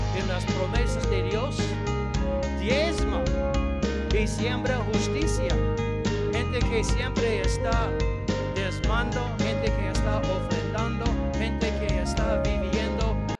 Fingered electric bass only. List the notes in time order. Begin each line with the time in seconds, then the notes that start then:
Already playing: G#1
0.20 G#1
0.48 G#1
0.76 G#1
1.04 G#1
1.32 G#1
1.59 G#1
1.87 C2
2.15 C#2
2.42 C#2
2.71 C#2
2.98 C#2
3.27 C#2
3.54 C#2
3.82 C#2
4.10 G#1
4.66 G#1
4.94 G#1
5.21 G#1
5.50 G#1
5.77 G#1
6.05 G#1
6.33 F1
6.61 G1
6.89 G1
7.16 G1
7.44 G1
7.72 G1
8.00 G1
8.28 G1
8.56 G1
8.84 G#1
9.12 G#1
9.39 G#1
9.67 G#1
9.95 G#1
10.22 G#1
10.50 G#1
10.77 C2
11.06 C#2
11.33 C#2
11.61 C#2
11.89 C#2
12.17 C#2
12.45 C#2
12.73 C#2
13.01 G#1